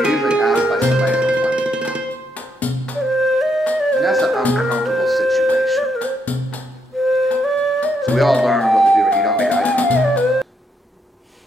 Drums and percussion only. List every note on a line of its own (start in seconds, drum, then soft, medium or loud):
0.04 riq soft
0.04 darbuka tek medium
0.56 riq medium
0.56 darbuka tek medium
0.82 riq medium
0.82 darbuka dum loud
1.07 riq medium
1.07 darbuka tek medium
1.33 riq soft
1.33 darbuka ka soft
1.59 riq soft
1.59 darbuka ka soft
1.85 riq soft
1.85 darbuka tek medium
2.11 riq soft
2.11 darbuka ka soft
2.37 riq medium
2.37 darbuka tek medium
2.62 riq medium
2.62 darbuka dum medium
2.88 riq soft
2.88 darbuka tek medium
3.15 darbuka ka soft
3.41 darbuka ka soft
3.66 riq soft
3.66 darbuka tek medium
3.93 riq soft
4.18 riq soft
4.18 darbuka tek medium
4.44 riq medium
4.44 darbuka dum medium
4.71 riq soft
4.71 darbuka tek medium
4.97 darbuka ka soft
5.23 darbuka ka soft
5.49 riq soft
5.49 darbuka tek medium
5.75 riq soft
5.75 darbuka ka soft
6.01 riq soft
6.01 darbuka tek medium
6.27 riq medium
6.27 darbuka dum medium
6.53 riq soft
6.53 darbuka tek medium
6.79 darbuka ka soft
7.05 darbuka ka soft
7.31 riq soft
7.31 darbuka tek medium
7.57 riq soft
7.57 darbuka ka soft
7.83 riq soft
7.83 darbuka tek medium
8.08 riq medium
8.08 darbuka dum medium
8.34 riq soft
8.34 darbuka tek medium
8.61 riq soft
8.61 darbuka ka soft
8.86 riq soft
8.86 darbuka ka soft
9.12 riq soft
9.12 darbuka tek medium
9.38 riq soft
9.38 darbuka ka soft
9.51 riq medium
9.64 riq medium
9.64 darbuka tek medium
9.78 riq medium
9.90 riq medium
9.90 darbuka dum medium
10.16 riq soft
10.16 darbuka tek medium